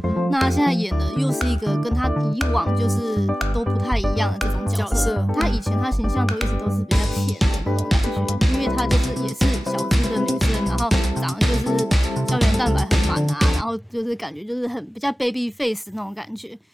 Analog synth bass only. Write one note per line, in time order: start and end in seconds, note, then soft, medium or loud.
0.04 0.12 F2 medium
0.16 0.32 F3 loud
0.41 0.57 F2 loud
0.66 0.82 F3 loud
0.91 1.07 D2 loud
1.16 1.32 D3 loud
1.41 1.57 D2 medium
1.66 1.83 D3 loud
1.91 1.99 D2 medium
2.04 2.12 D2 medium
2.16 2.32 D3 loud
2.41 2.57 D2 loud
2.66 2.99 G2 medium
3.16 3.32 G2 loud
3.41 3.57 G1 loud
3.66 3.82 G2 medium
3.91 3.99 G1 loud
4.04 4.12 G1 loud
4.16 4.32 G2 loud
4.41 4.57 G1 loud
4.66 4.82 G2 loud
4.91 5.08 G1 loud
5.16 5.32 G2 loud
5.41 5.57 G1 loud
5.66 5.82 G2 loud
5.91 5.99 G1 loud
6.04 6.12 G1 medium
6.16 6.32 G2 loud
6.41 6.57 G1 medium
6.66 6.82 G2 medium
6.91 6.99 G1 loud
7.04 7.12 G1 medium
7.16 7.32 G2 loud
7.41 7.49 G1 loud
7.54 7.62 G1 loud
7.66 7.82 G2 loud
7.91 8.07 G1 loud
8.16 8.24 G2 loud
8.29 8.37 G2 medium
8.41 8.57 D2 medium
8.66 8.91 C2 loud
9.04 9.12 C2 loud
9.16 9.32 C3 loud
9.41 9.49 C2 medium
9.54 9.62 C2 medium
9.66 9.82 C3 loud
9.91 10.07 C2 loud
10.16 10.24 C3 medium
10.29 10.37 C3 medium
10.41 10.57 C2 medium
10.66 10.82 B1 medium
10.91 10.99 C2 loud
11.04 11.12 C2 loud
11.16 11.33 C3 loud
11.41 11.49 C2 loud
11.54 11.62 C2 loud
11.66 11.82 C3 loud
11.91 12.07 C2 loud
12.16 12.24 C3 medium
12.29 12.37 C3 loud
12.41 12.57 G2 medium
12.66 12.82 C#2 medium
12.91 12.99 D2 loud
13.04 13.12 D2 loud
13.16 13.32 D3 loud
13.41 13.49 D2 medium
13.54 13.62 D2 medium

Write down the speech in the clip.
嗯，那她现在演的又是一个跟她以往就是都不太一样的这种角色。角色他以前她形象都一直都是比较甜的那种感觉，嗯，因为她就是也是小资的女生，然后长得就是 胶原蛋白很满啊，然后就是感觉就是很比较 baby face 那种感觉。